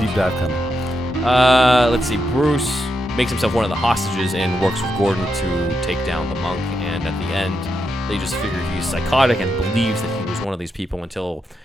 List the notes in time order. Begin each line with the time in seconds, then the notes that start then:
0.05 F1 F2 C3 D#5
0.29 C5
0.49 F1 F2 C3
0.70 F1 F2 C3
1.13 F1 F2 C3 F4
1.34 C2 F2 C3
1.59 D#4
1.77 C2 F2 C3
2.00 D#2 F2 D3 F4
2.43 D#2 F2 D3
2.65 C2 C3 G3
3.09 C2 C3 G3
3.30 E2 C3 G3
3.74 E2 C3 G3 C6
3.96 G2 C3 G3
4.19 A#5
4.40 G2 C3 G3 G5
4.60 A2 C3 A3 A#5
4.83 G5
5.04 A2 C3 A3 D#5
5.26 C2 C3 G3 C5
5.49 C5
5.70 C2 C3 G3
5.91 C2 C3 G3
6.35 F#1 C3 G3
6.57 G1 G2 D3
7.00 D2 G2 D3
7.21 F2 G2 E3
7.65 F2 G2 E3
7.87 C2 C3 G3
8.31 C2 C3 G3 D#5
8.52 E2 C3 G3
8.96 E2 C3 G3 C5
9.17 G2 C3 G3 C5
9.42 A#4
9.61 G2 C3 G3 C5
9.82 A2 C3 A3
10.27 A2 C3 A3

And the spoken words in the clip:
Deep dive coming. Uh, let's see. Bruce makes himself one of the hostages and works with Gordon to take down the monk. And at the end, they just figure he's psychotic and believes that he was one of these people until